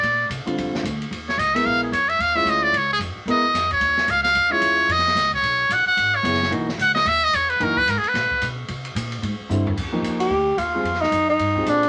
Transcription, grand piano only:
X:1
M:4/4
L:1/8
Q:"Swing" 1/4=222
K:Bbmix
V:1 name="Grand piano"
z3 [D,G,CF]3 z2 | [K:Ebphr] z3 [A,CFB]3 z2 | z [A,DF=F]3 z4 | [A,CFB] z6 z |
z [A,DF=F]3 z4 | z6 [G,CFA] z | [F,B,EG] z6 z | [F,B,EG] z6 z |
z6 [=D,=G,=C=E] z | [K:Fdor] z [F,B,EG]3 z3 [G,CFA] | z4 z [CFGA]3 |]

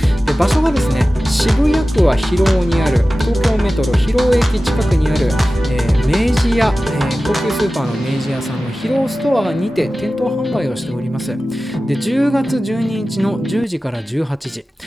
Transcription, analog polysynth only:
X:1
M:4/4
L:1/16
Q:"Swing 16ths" 1/4=123
K:Am
V:1 name="Analog polysynth"
[DGB] z2 [DGB] z2 [DGB]3 [DGB] z [DGB]2 [DGB] z2 | [DGB] z2 [DGB] z2 [DGB]3 [DGB] z [DGB]2 [DGB] z2 | [DGB] z2 [DGB] z2 [DGB]3 [DGB] z [DGB]2 [DGB] z2 | [DGB] z2 [DGB] z2 [DGB]3 [DGB] z [DGB]2 [DGB] z2 |
[A,,CGc]16- | [A,,CGc]16 | [A,,CGB]16 |]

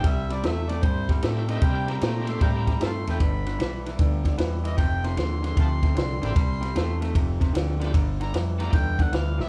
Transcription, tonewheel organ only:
X:1
M:4/4
L:1/8
Q:"Swing" 1/4=152
K:Cmix
V:1 name="Tonewheel organ"
z6 [CDEGB]2 | [B,CDEG]4- [B,CDEG] z3 | z8 | z6 z [B,CDEG] |
z6 z [A,=B,DFG] | z3 [A,=B,DFG] z4 |]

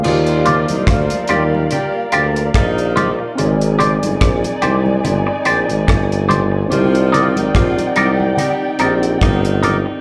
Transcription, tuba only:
X:1
M:4/4
L:1/16
Q:"Swing 16ths" 1/4=72
K:Eb
V:1 name="Tuba" clef=bass
E,,3 C,, D,, z E,,2 z2 D,,2 B,,,3 z | A,,,3 G,,, B,,, z C,,2 G,,, z B,,, A,,, G,,,4 | C,,3 A,,, B,,, z C,,2 z2 B,,,2 G,,,3 z |]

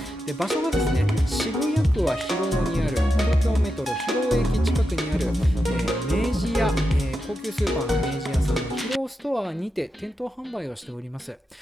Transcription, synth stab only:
X:1
M:4/4
L:1/16
Q:"Swing 16ths" 1/4=134
K:Ebm
V:1 name="Synth stab"
z4 [CGAB] z [CGAB] z4 [CGAB] z [CGAB] z2 | z4 [EFGd] z [EFGd] z3 [EFGd]6- | [EFGd]4 [EFGd] z [EFGd] z8 z | z4 [DAB=c] z [DABc] z3 [DABc]4 z2 |
z4 [CGAB] z [CGAB] z4 [CGAB] z [CGAB] z2 |]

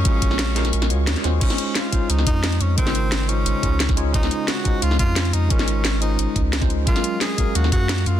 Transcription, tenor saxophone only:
X:1
M:4/4
L:1/8
Q:1/4=176
K:Db
V:1 name="Tenor saxophone"
D6 z2 | D2 F2 E E2 D | C3 D4 z | E2 G2 F F2 E |
D3 E2 z3 | F2 A2 G G2 F |]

